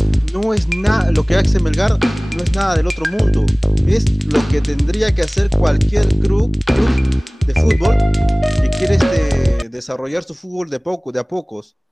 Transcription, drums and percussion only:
0.14 kick loud
0.14 closed hi-hat medium
0.28 closed hi-hat medium
0.43 closed hi-hat soft
0.57 kick loud
0.57 closed hi-hat medium
0.72 closed hi-hat medium
0.72 claves medium
0.86 kick loud
0.86 closed hi-hat medium
1.01 closed hi-hat soft
1.15 kick loud
1.15 closed hi-hat medium
1.45 kick loud
1.45 closed hi-hat medium
1.59 closed hi-hat soft
1.74 closed hi-hat medium
1.88 kick loud
1.88 closed hi-hat medium
2.03 snare loud
2.03 closed hi-hat medium
2.03 claves medium
2.17 closed hi-hat soft
2.32 closed hi-hat soft
2.32 claves soft
2.39 closed hi-hat medium
2.46 kick loud
2.46 closed hi-hat medium
2.54 closed hi-hat medium
2.61 closed hi-hat medium
2.76 kick loud
2.76 closed hi-hat soft
2.90 closed hi-hat loud
2.90 claves medium
3.05 closed hi-hat medium
3.05 claves medium
3.19 kick loud
3.19 closed hi-hat medium
3.34 closed hi-hat soft
3.48 kick loud
3.48 closed hi-hat medium
3.63 closed hi-hat medium
3.77 kick soft
3.77 closed hi-hat medium
3.80 kick medium
3.82 kick medium
3.85 kick medium
3.87 kick medium
3.90 kick medium
4.07 kick loud
4.07 closed hi-hat medium
4.21 closed hi-hat soft
4.31 closed hi-hat soft
4.36 snare loud
4.36 closed hi-hat medium
4.40 closed hi-hat soft
4.50 kick loud
4.50 closed hi-hat soft
4.65 closed hi-hat medium
4.79 kick loud
4.79 closed hi-hat medium
4.94 closed hi-hat medium
5.09 kick loud
5.09 closed hi-hat soft
5.23 closed hi-hat medium
5.28 closed hi-hat medium
5.33 closed hi-hat medium
5.38 kick loud
5.38 closed hi-hat medium
5.52 closed hi-hat medium
5.67 closed hi-hat soft
5.81 kick loud
5.81 closed hi-hat medium
6.03 closed hi-hat medium
6.10 kick loud
6.10 closed hi-hat soft
6.25 closed hi-hat soft
6.40 kick loud
6.54 closed hi-hat soft
6.61 closed hi-hat soft
6.69 kick loud
6.69 snare loud
6.69 closed hi-hat medium
6.69 claves medium
6.76 snare medium
6.76 closed hi-hat soft
6.83 closed hi-hat soft
6.88 snare medium
6.88 closed hi-hat soft
6.98 closed hi-hat soft
6.98 claves soft
7.05 closed hi-hat soft
7.12 closed hi-hat medium
7.27 closed hi-hat soft
7.41 kick loud
7.41 closed hi-hat soft
7.56 claves medium
7.71 kick loud
7.71 closed hi-hat medium
7.71 claves medium
7.85 kick loud
7.85 closed hi-hat soft
8.00 closed hi-hat soft
8.14 closed hi-hat medium
8.22 kick loud
8.29 closed hi-hat soft
8.43 closed hi-hat soft
8.46 closed hi-hat soft
8.48 closed hi-hat soft
8.51 closed hi-hat soft
8.53 closed hi-hat soft
8.56 closed hi-hat soft
8.58 kick loud
8.58 closed hi-hat soft
8.73 closed hi-hat medium
8.75 closed hi-hat medium
8.77 closed hi-hat medium
8.80 closed hi-hat soft
8.82 closed hi-hat soft
8.85 closed hi-hat soft
8.87 kick medium
8.87 closed hi-hat soft
8.90 kick medium
8.92 kick medium
8.95 kick medium
8.97 kick medium
8.99 kick loud
8.99 snare loud
8.99 closed hi-hat medium
9.16 kick loud
9.16 closed hi-hat soft
9.31 closed hi-hat medium
9.45 kick loud
9.45 closed hi-hat medium

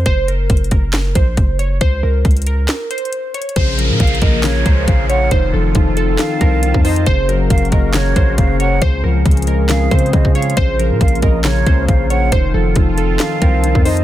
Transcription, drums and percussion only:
0.06 kick loud
0.06 closed hi-hat medium
0.28 closed hi-hat medium
0.50 kick medium
0.50 closed hi-hat medium
0.57 closed hi-hat medium
0.64 closed hi-hat soft
0.71 kick medium
0.71 closed hi-hat medium
0.93 snare loud
0.93 clap loud
0.93 closed hi-hat medium
1.15 kick loud
1.15 closed hi-hat medium
1.37 kick loud
1.37 closed hi-hat medium
1.59 closed hi-hat medium
1.81 kick loud
1.81 closed hi-hat medium
2.25 kick loud
2.25 closed hi-hat medium
2.31 closed hi-hat medium
2.37 closed hi-hat medium
2.42 closed hi-hat medium
2.47 closed hi-hat medium
2.68 snare loud
2.68 clap loud
2.68 closed hi-hat medium
2.91 closed hi-hat medium
2.98 closed hi-hat medium
3.05 closed hi-hat soft
3.13 closed hi-hat medium
3.34 closed hi-hat medium
3.42 closed hi-hat medium
3.49 closed hi-hat medium
3.56 kick loud
3.56 closed hi-hat medium
3.79 closed hi-hat medium
4.00 kick loud
4.00 closed hi-hat medium
4.07 closed hi-hat medium
4.15 closed hi-hat soft
4.22 kick medium
4.22 closed hi-hat medium
4.44 snare loud
4.44 clap loud
4.44 closed hi-hat medium
4.66 kick loud
4.66 closed hi-hat medium
4.88 kick loud
4.88 closed hi-hat medium
5.10 closed hi-hat medium
5.31 kick loud
5.31 closed hi-hat medium
5.75 kick loud
5.75 closed hi-hat medium
5.97 closed hi-hat medium
6.19 snare loud
6.19 clap loud
6.19 closed hi-hat medium
6.41 kick loud
6.41 closed hi-hat medium
6.63 closed hi-hat medium
6.74 kick medium
6.85 closed hi-hat soft
6.85 open hi-hat medium
6.96 closed hi-hat medium
7.06 kick loud
7.06 closed hi-hat medium
7.29 closed hi-hat medium
7.50 kick loud
7.50 closed hi-hat medium
7.58 closed hi-hat medium
7.65 closed hi-hat soft
7.72 kick medium
7.72 closed hi-hat medium
7.94 snare loud
7.94 clap loud
7.94 closed hi-hat medium
8.16 kick loud
8.16 closed hi-hat medium
8.38 kick loud
8.38 closed hi-hat medium
8.60 closed hi-hat medium
8.82 kick loud
8.82 closed hi-hat medium
9.26 kick medium
9.26 closed hi-hat medium
9.31 closed hi-hat medium
9.37 closed hi-hat medium
9.42 closed hi-hat medium
9.47 closed hi-hat medium
9.69 snare loud
9.69 clap loud
9.69 closed hi-hat medium
9.91 kick loud
9.91 closed hi-hat medium
9.99 closed hi-hat medium
10.06 closed hi-hat soft
10.13 kick loud
10.13 closed hi-hat medium
10.25 kick medium
10.35 closed hi-hat medium
10.42 closed hi-hat medium
10.50 closed hi-hat medium
10.57 kick loud
10.57 closed hi-hat medium
10.80 closed hi-hat medium
11.01 kick loud
11.01 closed hi-hat medium
11.08 closed hi-hat medium
11.15 closed hi-hat soft
11.22 kick medium
11.22 closed hi-hat medium
11.44 snare loud
11.44 clap loud
11.44 closed hi-hat medium
11.67 kick loud
11.67 closed hi-hat medium
11.88 kick loud
11.88 closed hi-hat medium
12.10 closed hi-hat medium
12.32 kick loud
12.32 closed hi-hat medium
12.76 kick loud
12.76 closed hi-hat medium
12.98 closed hi-hat medium
13.20 snare loud
13.20 clap loud
13.20 closed hi-hat medium
13.42 kick loud
13.42 closed hi-hat medium
13.64 closed hi-hat medium
13.75 kick medium
13.85 closed hi-hat soft
13.85 open hi-hat medium
13.97 closed hi-hat medium

